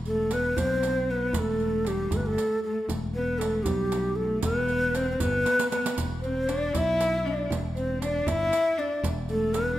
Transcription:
Already playing: E1
0.05 A3 A4, riq
0.31 B3 B4, riq, tombak tek
0.57 B1 C4 C5, riq, tombak dum
0.83 riq, tombak tek
1.09 B3 B4, tombak ka
1.33 E1 A3, riq, tombak dum
1.39 A4
1.60 riq
1.85 G3 G4, riq, tombak tek
2.11 G1 A3 A4, riq, tombak dum
2.17 B4
2.26 A3 A4
2.38 riq
2.63 A3 A4, tombak ka
2.89 E1, riq, tombak dum
3.14 B3 B4
3.38 A3 A4, riq, tombak tek
3.63 B1 G3 G4, riq, tombak dum
3.92 riq, tombak tek
4.16 A3 A4, tombak ka
4.43 E1 B3 B4, riq, tombak dum
4.68 riq
4.95 C4 C5, riq, tombak tek
5.12 C4 C5
5.20 G1 B3 B4, riq, tombak dum
5.46 riq, tombak tek
5.59 riq
5.71 B3 B4, riq, tombak ka
5.86 riq
5.98 E1, riq, tombak dum
6.22 C4 C5, riq
6.48 D4 D5, riq, tombak tek
6.73 B1 E4, riq, tombak dum
6.77 E5
7.00 riq, tombak tek
7.25 D4 D5
7.50 E1, riq, tombak dum
7.75 C4 C5, riq
8.01 D4 D5, riq, tombak tek
8.27 G1 E4 E5, riq, tombak dum
8.52 riq, tombak tek
8.77 D4 D5, tombak ka
9.03 E1, riq, tombak dum
9.29 A3 A4, riq
9.54 B3 B4, riq, tombak tek
9.74 D4

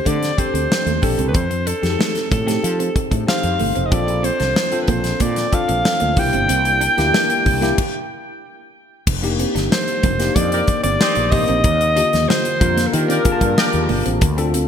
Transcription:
Already playing: C4 D4 G4 A4 C5
0.05 D3 A3 D5, kick, closed hi-hat
0.23 snare, closed hi-hat
0.38 C4 D4 G4 A4 C5, muted clean electric guitar stroke, kick, closed hi-hat, high conga
0.54 D2 C4, closed hi-hat
0.72 snare
0.86 D#2 A3, closed hi-hat, muted conga
1.02 A#1 C4 D4 G4 A4, muted clean electric guitar stroke, kick, open hi-hat, high conga, low conga
1.18 C2 C4, closed hi-hat, low conga
1.28 B4
1.34 F2 C4 C5, kick, closed hi-hat
1.50 muted clean electric guitar stroke, closed hi-hat, muted conga
1.67 D4 A4, closed hi-hat
1.82 F2 C4 D#4 G4 G#4, snare, closed hi-hat, high conga
1.90 A4
1.99 A3, snare, muted conga
2.14 muted clean electric guitar stroke, snare, closed hi-hat, muted conga
2.31 A2 A4, kick, closed hi-hat, high conga, low conga
2.47 A3 C4 D#4 G4 A4, snare, closed hi-hat
2.63 F3, closed hi-hat, muted conga
2.79 C4, closed hi-hat
2.96 muted clean electric guitar stroke, kick, closed hi-hat, high conga
3.11 A2 D4, kick, closed hi-hat
3.27 C4 D#4 G4 C5 F5, muted clean electric guitar stroke, snare
3.43 F2, closed hi-hat, muted conga
3.59 G1 A3, open hi-hat, high conga, low conga
3.75 F1 C4, closed hi-hat, low conga
3.86 D#5
3.91 A#1 C4 D4 F4 A4 D5, kick, closed hi-hat, muted conga
4.07 muted clean electric guitar stroke, closed hi-hat, muted conga
4.23 C4 C5, closed hi-hat
4.40 C2 D4, snare, closed hi-hat, high conga
4.56 snare
4.72 C4 D4 F4 A4, closed hi-hat, muted conga
4.82 B4
4.88 A#1 A#3 C5, kick, closed hi-hat, high conga, low conga
5.04 snare, closed hi-hat
5.20 A#2 A#3 D5, kick, closed hi-hat
5.36 snare, closed hi-hat, muted conga
5.52 C4 D4 F4 A4 F5, muted clean electric guitar stroke, kick, closed hi-hat, high conga
5.68 A#1 C4, closed hi-hat
5.85 snare
6.00 D2 A#3, closed hi-hat, muted conga
6.16 C2 A#3 D4 E4 G4 G5, muted clean electric guitar stroke, kick, open hi-hat, high conga, low conga
6.33 G1 C4, closed hi-hat, low conga
6.48 C2 C4, closed hi-hat, muted conga
6.65 muted clean electric guitar stroke, closed hi-hat, muted conga
6.81 D4, closed hi-hat
6.97 D2 A#3 D4 E4 G4, snare, closed hi-hat, high conga
7.13 A#3, snare
7.29 muted clean electric guitar stroke, closed hi-hat, muted conga
7.46 C2, kick, open hi-hat, high conga, low conga
7.61 A#3 D4 E4 G4, snare, closed hi-hat
7.78 kick, crash
9.07 F1, kick, crash, muted conga
9.22 A#3 D4 D#4 G4, muted clean electric guitar stroke, closed hi-hat, muted conga
9.39 C4, closed hi-hat
9.55 G1 D4, snare, closed hi-hat, high conga
9.72 C5, snare
9.88 closed hi-hat
10.03 F1 A#3, kick, closed hi-hat, high conga, low conga
10.19 A#3 D4 D#4 G4, snare, closed hi-hat
10.35 F2 A#3 D5, kick, closed hi-hat
10.52 G4 A#4 D5, closed hi-hat, muted conga
10.68 muted clean electric guitar stroke, kick, closed hi-hat, high conga
10.83 G1 C4 D5, closed hi-hat
11.00 D#4 G4 C5, snare
11.15 A#1 A#3, closed hi-hat, muted conga
11.31 A1 A#3 C4 D#4 G4 D#5, muted clean electric guitar stroke, kick, open hi-hat, high conga, low conga
11.48 A#1 C4, closed hi-hat
11.64 D#2 D#4, kick, closed hi-hat
11.81 muted clean electric guitar stroke, closed hi-hat
11.95 D3 A#3 D4 F4 G4, closed hi-hat
12.13 D#2, snare, closed hi-hat, high conga
12.29 A#3 C5, snare, muted conga
12.44 muted clean electric guitar stroke, closed hi-hat
12.60 F2 A#3 D4 F4 A#4, kick, closed hi-hat, high conga, low conga
12.77 A#3, snare, closed hi-hat
12.87 A4
12.93 D#3 A#3 D4 F4 G4 A#4, closed hi-hat, muted conga
13.08 C4 G4 A#4 D5, closed hi-hat, muted conga
13.24 A#3 D4 F4 G#4, muted clean electric guitar stroke, kick, closed hi-hat, high conga
13.32 A5
13.41 G2 D4, kick, closed hi-hat
13.57 G4 A#4 D5, muted clean electric guitar stroke, snare
13.73 D#2, closed hi-hat
13.89 G1 A#3, open hi-hat, high conga, low conga
14.06 A1 C4, closed hi-hat
14.21 D2, kick, closed hi-hat
14.37 C4 D4 F4 A4, muted clean electric guitar stroke, closed hi-hat
14.54 C4, closed hi-hat

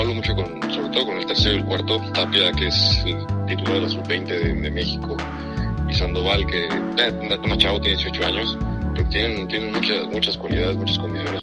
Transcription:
Already playing: G2 D3 A3 B3 D4 E4 B4 E5 G5
0.07 closed hi-hat
0.25 G2, kick, closed hi-hat
0.46 closed hi-hat
0.62 A3 B3 D4 E4, clap, closed hi-hat
0.83 closed hi-hat
1.01 closed hi-hat
1.21 closed hi-hat
1.38 G2 A3 B3 D4 E4, kick, closed hi-hat
1.60 closed hi-hat
1.77 closed hi-hat
1.98 closed hi-hat
2.15 clap, closed hi-hat
2.36 closed hi-hat
2.53 D2, closed hi-hat
2.73 G2, closed hi-hat
2.91 kick, closed hi-hat
3.12 closed hi-hat
3.29 G2, closed hi-hat
3.50 closed hi-hat
3.66 A3 B3 D4 E4, clap, closed hi-hat
3.88 closed hi-hat
4.05 closed hi-hat
4.26 closed hi-hat
4.41 D2 F#3 A3 C#4 E4 A4 C#5 F#5, kick, closed hi-hat, high conga
4.64 closed hi-hat
4.82 closed hi-hat, high conga
5.02 closed hi-hat, high conga
5.19 clap, closed hi-hat, high conga
5.40 closed hi-hat
5.57 A1, closed hi-hat, high conga
5.77 D2, closed hi-hat, high conga
5.95 kick, closed hi-hat, high conga
6.16 closed hi-hat
6.33 D2, kick, closed hi-hat, high conga
6.54 closed hi-hat, high conga
6.70 F#3 A3 C#4 E4, clap, closed hi-hat, high conga
6.92 closed hi-hat
7.09 closed hi-hat, high conga
7.30 closed hi-hat, high conga
7.45 D2 F#3 A3 C#4 E4, kick, closed hi-hat, high conga
7.68 closed hi-hat
7.85 closed hi-hat, high conga
8.06 closed hi-hat, high conga
8.23 clap, closed hi-hat, high conga
8.43 closed hi-hat
8.61 A1, closed hi-hat, high conga
8.81 D2, closed hi-hat, high conga
8.99 kick, closed hi-hat, high conga
9.20 closed hi-hat
9.37 closed hi-hat, high conga
9.58 closed hi-hat, high conga
9.74 F#3 A3 C#4 E4, clap, closed hi-hat, high conga
9.96 closed hi-hat
10.12 E4 B4 D5 G5, closed hi-hat, high conga
10.34 closed hi-hat, high conga
10.49 G2 A3 B3 D4 E4, kick, closed hi-hat, high conga
10.72 closed hi-hat
10.89 closed hi-hat, high conga
11.10 closed hi-hat, high conga
11.27 clap, closed hi-hat, high conga

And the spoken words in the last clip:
hablo mucho con, sobre todo con el tercero y el cuarto, Tapia, que es el titular de la sub-20 de, México, y Sandoval, que eh, Tomás Chavo tiene 18 años, pero tienen, tienen muchas, muchas cualidades, muchas condiciones